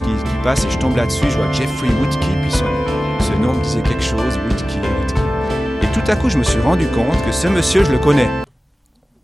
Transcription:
Already playing: analog synth bass C2, grand piano E3 A3 C4 D4 A4 C5 D5, clean electric guitar G3 A3 E4 A4, brass ensemble E4 A4 G5 C6
0.25 analog synth bass C2, clean electric guitar G3 A3 E4 A4, closed hi-hat
0.41 clean electric guitar G3 A3 E4 A4
0.56 analog synth bass C2, clean electric guitar G3 A3 E4 A4, grand piano C4 C5, kick, snare, clap, closed hi-hat
0.74 floor tom
0.91 analog synth bass C2, closed hi-hat, floor tom
1.22 analog synth bass D2, clean electric guitar D3 C4 F4 A4, grand piano F3 C4 D4 D5 E5, brass ensemble D4 D5, kick, closed hi-hat
1.56 closed hi-hat
1.70 clean electric guitar C4 F4 A4
1.87 analog synth bass D2, grand piano C4 C5, kick, snare, clap, closed hi-hat
2.20 analog synth bass D2, clean electric guitar D3 C4 F4 A4, closed hi-hat, floor tom
2.53 analog synth bass D2, grand piano B3 B4, kick, closed hi-hat
2.59 grand piano C5
2.66 grand piano B3 B4
2.86 analog synth bass D2, clean electric guitar D3 C4 F4 A4, grand piano F3 A3 C4 E4 A4, closed hi-hat
3.02 clean electric guitar C4 F4 A4
3.18 analog synth bass D2, clean electric guitar D3 C4 F4 A4, grand piano A3 A4, kick, snare, clap, closed hi-hat
3.36 floor tom
3.53 analog synth bass D2, closed hi-hat
3.84 analog synth bass C2, clean electric guitar C3 E3 G3 E4 A4, grand piano C4 C5, brass ensemble E4 G5 A5, kick, closed hi-hat
4.18 grand piano D4 D5, closed hi-hat
4.34 clean electric guitar G3 E4 A4
4.50 analog synth bass C2, kick, snare, clap, closed hi-hat
4.83 analog synth bass C2, clean electric guitar E3 G3 E4 A4, grand piano G3 C4 B4 C5, closed hi-hat, floor tom
5.15 analog synth bass C2, grand piano A3 A4, kick, closed hi-hat
5.49 analog synth bass C2, clean electric guitar E3 G3 E4 A4, closed hi-hat
5.66 clean electric guitar G3 E4 A4
5.81 analog synth bass C2, clean electric guitar E3 G3 E4 A4, grand piano C4 C5, kick, snare, clap, closed hi-hat
5.99 floor tom
6.16 analog synth bass C2, closed hi-hat
6.46 analog synth bass C2, clean electric guitar C3 E3 G3 E4 A4, grand piano G3 B3 C4 D4 D5, kick, closed hi-hat
6.80 grand piano G3 B3 C4, closed hi-hat
6.96 clean electric guitar G3 E4 A4
7.12 analog synth bass C2, grand piano C4 C5, kick, snare, clap, closed hi-hat
7.45 analog synth bass C2, clean electric guitar E3 G3 E4 A4, closed hi-hat, floor tom
7.78 analog synth bass C2, grand piano A3 A4, kick, closed hi-hat
8.11 analog synth bass C2, clean electric guitar E3 G3 E4 A4, grand piano C4 C5, closed hi-hat
8.27 clean electric guitar G3 E4 A4

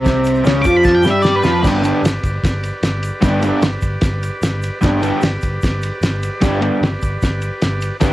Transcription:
Already playing: picked electric bass C2, overdriven electric guitar C3 C4, transistor combo organ G4 D5 B5
0.05 kick, snare, ride, shaker
0.24 ride, shaker
0.35 shaker
0.44 picked electric bass C#2, overdriven electric guitar C#3 C#4, snare, ride, shaker
0.62 picked electric bass F2, lead electric guitar D6, kick, ride, shaker
0.66 overdriven electric guitar F3 F4
0.77 lead electric guitar B5
0.83 lead electric guitar A5, kick, snare, shaker
0.95 lead electric guitar G5
1.03 picked electric bass G2, overdriven electric guitar G3 G4, snare, shaker
1.10 lead electric guitar E5
1.22 lead electric guitar D5, snare, shaker
1.36 lead electric guitar B4
1.43 picked electric bass F2, overdriven electric guitar F3 F4, snare, shaker
1.55 shaker
1.62 picked electric bass G1, overdriven electric guitar G2 D3 G3 B3 D4 G4, transistor combo organ G4 B4 D5, kick, snare, crash, shaker
1.82 overdriven electric guitar G2 D3 G3 B3 D4 G4, ride, shaker
2.02 picked electric bass G1, snare, ride, shaker
2.23 picked electric bass G1, kick, ride, shaker
2.43 picked electric bass G1, kick, snare, ride, shaker
2.64 ride, shaker
2.83 picked electric bass G1, snare, ride, shaker
3.03 ride, shaker
3.21 picked electric bass G1, overdriven electric guitar G2 D3 G3 B3 D4 G4, kick, snare, ride, shaker
3.42 overdriven electric guitar G2 D3 G3 B3 D4 G4, ride, shaker
3.61 picked electric bass G1, snare, ride, shaker
3.82 picked electric bass G1, kick, ride, shaker
4.01 picked electric bass G1, kick, snare, ride, shaker
4.23 ride, shaker
4.42 picked electric bass G1, snare, ride, shaker
4.62 ride, shaker
4.79 overdriven electric guitar G2 D3, transistor combo organ G4 B4 D5, shaker
4.83 picked electric bass G1, overdriven electric guitar G3 B3 D4 G4, kick, snare, ride
5.01 overdriven electric guitar G2 D3 G3 B3 D4 G4, ride, shaker
5.21 picked electric bass G1, snare, ride, shaker
5.41 picked electric bass G1, kick, ride, shaker
5.62 picked electric bass G1, kick, snare, ride, shaker
5.82 ride, shaker
6.01 picked electric bass G1, snare, ride, shaker
6.23 ride, shaker
6.41 picked electric bass G1, overdriven electric guitar G2 D3 G3 B3 D4 G4, kick, snare, ride, shaker
6.60 overdriven electric guitar G2 D3 G3 B3 D4 G4, ride
6.81 picked electric bass G1, snare, ride, shaker
7.02 picked electric bass G1, kick, ride, shaker
7.22 picked electric bass G1, kick, snare, ride, shaker
7.42 ride, shaker
7.62 picked electric bass G1, snare, ride, shaker
7.81 ride, shaker
8.00 picked electric bass G1, overdriven electric guitar G2 D3 G3 B3 D4 G4, transistor combo organ G4 B4 D5, kick, snare, ride, shaker

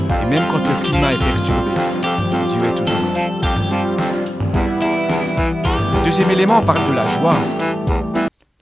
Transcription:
Already playing: analog synth pad G3 C4
0.10 baritone saxophone F2, analog synth pad F3, analog polysynth G3 C4 F4, kick, closed hi-hat
0.37 baritone saxophone F2, clean electric guitar F4, closed hi-hat
0.65 baritone saxophone F2, snare, closed hi-hat
0.84 clean electric guitar G4
0.93 baritone saxophone F3, clean electric guitar F4, kick, closed hi-hat
1.02 clean electric guitar E4
1.12 clean electric guitar F4
1.21 baritone saxophone F2, clean electric guitar F4, kick, closed hi-hat
1.34 mid tom
1.48 baritone saxophone F2, analog polysynth G3 C4 F4, kick, closed hi-hat
1.76 baritone saxophone F2, snare, closed hi-hat
2.04 baritone saxophone F2, clean electric guitar G4, closed hi-hat
2.18 mid tom
2.32 baritone saxophone F2, analog polysynth G3 C4 F4, closed hi-hat
2.60 baritone saxophone F2, closed hi-hat
2.87 baritone saxophone F2, clean electric guitar A4, snare, closed hi-hat
3.15 baritone saxophone F3, closed hi-hat
3.43 baritone saxophone F2, clean electric guitar G4, kick, closed hi-hat
3.57 mid tom
3.71 baritone saxophone F3, analog polysynth G3 C4 F4, closed hi-hat
3.98 baritone saxophone F2, snare, closed hi-hat
4.26 closed hi-hat
4.40 mid tom
4.54 baritone saxophone E2, analog synth pad E3 B3, analog polysynth G3 B3 E4, kick, closed hi-hat
4.82 baritone saxophone E2, clean electric guitar E4, closed hi-hat
5.09 baritone saxophone E2, snare, closed hi-hat
5.37 baritone saxophone E3, kick, closed hi-hat
5.65 baritone saxophone E2, clean electric guitar G4, kick, closed hi-hat
5.79 mid tom
5.93 baritone saxophone E2, analog polysynth G3 B3 G4, kick, closed hi-hat
6.21 baritone saxophone E2, snare, closed hi-hat
6.48 baritone saxophone E2, closed hi-hat
6.63 mid tom
6.76 baritone saxophone E2, analog polysynth G3 B3 E4, analog synth pad A3, clean electric guitar G4, closed hi-hat
7.04 baritone saxophone E2, closed hi-hat
7.32 baritone saxophone E2, snare, closed hi-hat
7.60 baritone saxophone E3, closed hi-hat
7.87 baritone saxophone E2, kick, closed hi-hat
8.15 baritone saxophone E3, analog polysynth G3 B3 E4, closed hi-hat

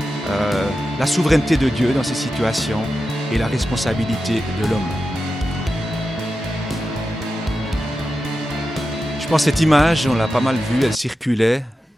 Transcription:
Already playing: overdriven electric guitar D3 A3 D4 F4, analog synth pad F4 A4 D5
0.00 picked electric bass D3, distorted electric guitar D3 A3 D4, lead electric guitar B5, crash
0.25 picked electric bass D2, overdriven electric guitar D3 A3 D4 F4, crash
0.51 picked electric bass D2, distorted electric guitar D3 A3 D4, lead electric guitar A5, snare, crash
0.76 picked electric bass D2, distorted electric guitar A3 D4, crash
1.02 overdriven electric guitar D3 A3 D4 F4, picked electric bass D3, distorted electric guitar D3 A3 D4, lead electric guitar F5, crash
1.30 picked electric bass D2, kick, snare, crash
1.54 picked electric bass D2, overdriven electric guitar D3 A3 D4 F4, distorted electric guitar D3 A3 D4, lead electric guitar D5, kick, crash
1.80 picked electric bass D2, crash
2.06 distorted electric guitar D3 A3 D4, picked electric bass D3, crash
2.32 picked electric bass D2, overdriven electric guitar D3 A3 D4 F4, lead electric guitar E5, crash
2.57 picked electric bass D2, distorted electric guitar D3 A3 D4, lead electric guitar D5, snare, crash
2.83 picked electric bass D2, distorted electric guitar A3 D4, crash
3.07 distorted electric guitar D3 A3 D4, picked electric bass D3, overdriven electric guitar D3 A3 D4, lead electric guitar C#5, crash
3.12 overdriven electric guitar F4
3.35 picked electric bass D2, lead electric guitar B4, kick, snare, crash
3.60 picked electric bass F#1, distorted electric guitar F#2 C#3 F#3, overdriven electric guitar F#2 C#3 F#3 A3 C#4 F#4, analog synth pad F#4 E5, lead electric guitar C#5, kick, crash
3.86 picked electric bass F#1, lead electric guitar E5, crash
4.12 distorted electric guitar F#2 C#3 F#3, picked electric bass F#2, crash
4.37 picked electric bass F#1, overdriven electric guitar F#2 C#3 F#3 A3 C#4 F#4, lead electric guitar F#5, crash
4.62 picked electric bass F#1, distorted electric guitar F#2 C#3 F#3, lead electric guitar G#5, snare, crash
4.89 picked electric bass F#1, distorted electric guitar C#3 F#3, crash
5.14 picked electric bass F#2, overdriven electric guitar F#2 C#3 F#3 A3 C#4 F#4, distorted electric guitar F#2 C#3, lead electric guitar F#5, crash
5.19 distorted electric guitar F#3
5.41 picked electric bass F#1, kick, crash
5.67 picked electric bass A1, overdriven electric guitar A2 E3 A3 C#4 E4, distorted electric guitar A2 E3 A3, analog synth pad C#5 G#5 A5, lead electric guitar E5, kick, crash
5.92 picked electric bass A1, crash
6.18 picked electric bass A2, distorted electric guitar A2 E3, crash
6.22 distorted electric guitar A3
6.43 picked electric bass A1, overdriven electric guitar A2 E3 A3 C#4 E4, crash
6.69 picked electric bass A1, distorted electric guitar A2 E3, snare, crash
6.74 distorted electric guitar A3
6.95 picked electric bass A1, distorted electric guitar E3 A3, crash
7.20 overdriven electric guitar A2 E3 A3 C#4 E4, distorted electric guitar A2 E3 A3, picked electric bass A2, crash
7.46 picked electric bass A1, lead electric guitar C#5, kick, snare, crash
7.72 picked electric bass D2, overdriven electric guitar D3 A3 D4 F4, distorted electric guitar D3 A3, analog synth pad F4 D5 A5, lead electric guitar D5, kick, crash
7.76 distorted electric guitar D4
7.99 picked electric bass D2, crash
8.24 distorted electric guitar D3 A3 D4, picked electric bass D3, crash
8.49 picked electric bass D2, overdriven electric guitar D3 A3 D4 F4, lead electric guitar F5, crash
8.75 picked electric bass D2, distorted electric guitar D3 A3 D4, lead electric guitar E5, snare, crash
9.02 picked electric bass D2, distorted electric guitar A3 D4, crash
9.26 overdriven electric guitar D3 A3 D4 F4, distorted electric guitar D3 A3 D4, picked electric bass D3, lead electric guitar D5, crash
9.53 picked electric bass G#1, lead electric guitar D5, kick, crash
9.78 picked electric bass A1, overdriven electric guitar A2 E3 A3 C#4 E4, distorted electric guitar A2 E3 A3, analog synth pad C#5 G#5 A5, lead electric guitar C#5, kick, crash
10.05 picked electric bass A1, crash
10.29 distorted electric guitar A2 E3 A3, picked electric bass A2, crash
10.55 picked electric bass A1, overdriven electric guitar A2 E3 A3 C#4 E4, crash
10.81 picked electric bass A1, distorted electric guitar A2 E3 A3, snare, crash

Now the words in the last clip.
euh, la souveraineté de Dieu dans ces situations et la responsabilité de l'homme. Je pense que cette image, on l'a pas mal vue, elle circulait,